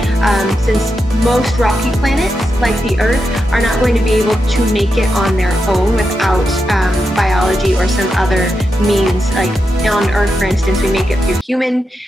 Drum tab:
CC |----------------|----------------|----------------|----------------|
RD |x-x-x-x-x-x-x-x-|x-x-x-x-x-x-x-x-|x-x-x-x-x-x-x-x-|x-x-x-x-x-x-x-x-|
HH |xxoxxxoxxxoxxxox|xxoxxxoxxxoxxxox|xxoxxxoxxxoxxxox|xxoxxxoxxxoxxxox|
SH |xx-xxx-xxx-xxx-x|xx-xxx-xxx-xxx-x|xx-xxx-xxx-xxx-x|xx-xxx-xxx-xxx-x|
CP |----x-------x---|----x------xx---|----x-------x---|----x------xx---|
BD |o---o---o---o---|o---o---o---o---|o---o---o---o---|o---o---o---o---|

CC |x---------------|----------------|
RD |x-x-x-x-x-x-x-x-|x-x-x-x-x-x-x-x-|
HH |xxoxxxoxxxoxxxox|xxoxxxoxxxoxxxox|
SH |xx-xxx-xxx-xxx-x|xx-xxx-xxx-xxx-x|
CP |----x-------x---|----x------xx---|
BD |o---o---o---o---|o---o---o---o---|